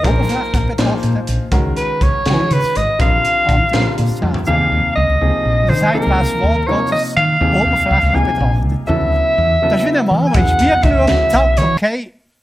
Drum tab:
HH |x-x-x-x-x-x-|x-x-x-x-x-x-|x-x-x-x-x---|------------|
SD |------o-----|------o-----|------o-----|------------|
T1 |------------|------------|----------o-|------------|
FT |------------|------------|-----------o|------------|
BD |o---o-------|o---o-------|o---o-------|------------|

HH |------------|------------|------------|x-x-x-x-x-x-|
SD |------------|------------|------------|------o-----|
T1 |------------|------------|------------|------------|
FT |------------|------------|------------|------------|
BD |------------|------------|------------|o---o-------|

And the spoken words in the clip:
oberflächlich betrachten und andere, es zu Herzen nehmen. Und er sagt, wer das Wort Gottes oberflächlich betrachtet, das ist wie ein Mann, der in den Spiegel schaut, zack, okay,